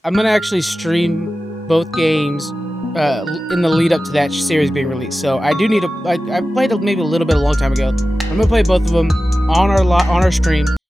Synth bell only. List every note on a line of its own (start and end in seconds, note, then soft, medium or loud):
0.15 0.57 F6 medium
1.94 2.36 D#6 loud
3.27 3.49 F#6 medium
3.50 3.72 F6 medium
3.72 4.15 D#6 loud
5.51 5.94 C#6 loud
7.31 7.73 F6 medium
9.10 9.52 D#6 loud
10.44 10.65 F#6 medium
10.67 10.77 F6 medium